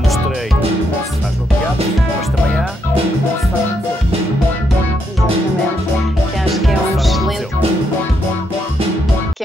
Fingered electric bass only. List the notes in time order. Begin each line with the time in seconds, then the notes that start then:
0.05 E1
0.51 B1
0.64 muted fingered electric bass stroke
0.82 E2
1.10 D2
1.22 B1
1.69 B1
1.98 B1
2.26 C2
2.38 C#2
2.85 C#2
2.97 muted fingered electric bass stroke
3.14 C#3
3.43 F#2
3.55 G#2
4.02 F2
4.31 C#3
4.61 C#2
4.71 D2
5.17 A2
5.31 muted fingered electric bass stroke
5.48 D3
5.77 F#2
5.89 D2
6.36 D2
6.47 muted fingered electric bass stroke
6.65 C#2
6.93 C#2
7.05 D2
7.52 D2
7.63 muted fingered electric bass stroke
7.81 D3
8.10 E2
8.22 F#2
8.69 D2
8.81 muted fingered electric bass stroke
8.98 D2
9.27 D#2